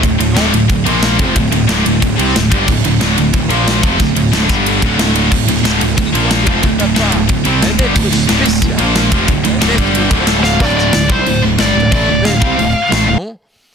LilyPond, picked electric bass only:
\new Staff \with { instrumentName = "Picked electric bass" } { \clef bass \time 4/4 \key d \minor \tempo 4 = 182 d,,8 d,,8 d,,8 d,,8 d,,8 bes,,4 f,,8 | d,,8 d,,8 d,,8 d,,8 d,,8 c,8 d,,8 g,,8 | d,,8 d,,8 d,,8 d,,8 d,,8 bes,,4 f,,8 | d,,8 d,,8 d,,8 g,,4 d,,4. |
d,,8 d,,8 d,,8 d,,8 d,,8 bes,,4 f,,8 | d,,8 d,,8 d,,8 d,,8 d,,8 c,8 d,,8 g,,8 | d,,8 d,,8 d,,8 d,,8 d,,8 bes,,4 f,,8 | d,,8 d,,8 d,,8 g,,4 d,,4. |
d,,4 d,,8 c,8 d,,8 d,,8 g,,8 d,,8 | a,,8 d,,8 d,,8 c,8 d,,8 r8 a,,8 d,,8 | }